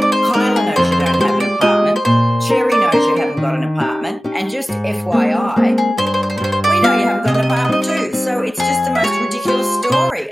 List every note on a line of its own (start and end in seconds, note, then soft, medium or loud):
0.00 0.28 G#3 soft
0.00 0.28 C4 soft
0.00 0.28 D#4 soft
0.00 0.10 D5 medium
0.12 0.32 C5 medium
0.34 0.70 G#3 soft
0.34 0.70 C4 soft
0.34 0.70 D#4 soft
0.34 0.58 A#4 medium
0.56 0.76 G#4 medium
0.76 1.19 F2 medium
0.76 0.83 C5 medium
0.85 0.91 C5 medium
0.92 0.99 C5 medium
1.00 1.05 C5 medium
1.06 1.12 C5 medium
1.14 1.19 C5 medium
1.19 1.54 G#3 soft
1.19 1.54 F4 soft
1.19 1.55 G4 soft
1.19 1.27 C5 medium
1.28 1.38 C5 medium
1.40 1.61 D5 medium
1.61 1.97 G#3 soft
1.61 1.97 F4 soft
1.61 1.97 G4 soft
1.61 1.93 D#5 medium
1.96 2.04 C5 medium
2.05 2.48 A#2 medium
2.05 2.68 C5 medium
2.49 2.84 C4 soft
2.49 2.85 D4 soft
2.49 2.85 A#4 soft
2.72 2.92 D5 medium
2.92 3.29 C4 soft
2.92 3.29 D4 soft
2.92 3.29 A#4 soft
2.92 3.14 C5 medium
3.16 3.36 D5 medium
3.37 3.80 D#3 medium
3.80 4.16 C#4 soft
3.80 4.16 D#4 soft
3.80 4.16 G4 soft
4.24 4.60 C#4 soft
4.24 4.60 D#4 soft
4.24 4.60 G4 soft
4.69 5.11 G#2 medium
5.12 5.46 G#3 soft
5.12 5.46 A#3 soft
5.12 5.47 C4 soft
5.56 5.89 G#3 soft
5.56 5.90 A#3 soft
5.56 5.90 C4 soft
5.78 5.96 G#4 medium
5.97 6.39 G2 medium
5.97 6.05 C5 medium
6.07 6.13 C5 medium
6.14 6.20 C5 medium
6.23 6.28 C5 medium
6.30 6.35 C5 medium
6.38 6.82 G2 medium
6.38 6.43 C5 medium
6.44 6.50 C5 medium
6.52 6.58 C5 medium
6.64 6.82 D5 medium
6.82 7.17 G3 soft
6.82 7.17 B3 soft
6.82 7.17 F4 soft
6.82 7.28 F5 loud
7.25 7.67 C3 medium
7.25 7.33 D#5 medium
7.34 7.41 D#5 medium
7.42 7.48 D#5 soft
7.50 7.55 D#5 medium
7.56 7.63 D#5 medium
7.65 8.04 G3 soft
7.65 7.71 D#5 soft
7.69 8.05 C4 soft
7.69 8.05 D#4 soft
7.69 7.79 D#5 medium
7.82 7.88 D#5 medium
7.89 7.95 D#5 medium
7.97 8.03 D#5 medium
8.13 8.49 G3 soft
8.13 8.49 C4 soft
8.13 8.49 D#4 soft
8.57 9.01 F2 medium
8.57 8.94 G#4 medium
8.95 9.02 E5 medium
9.02 9.38 G#3 soft
9.02 9.38 F4 soft
9.02 9.38 G4 soft
9.02 9.44 C#5 medium
9.45 9.80 G#3 soft
9.45 9.81 F4 soft
9.45 9.81 G4 soft
9.45 9.83 C5 medium
9.83 9.90 C#5 medium
9.90 10.10 C3 medium
9.90 10.10 C5 medium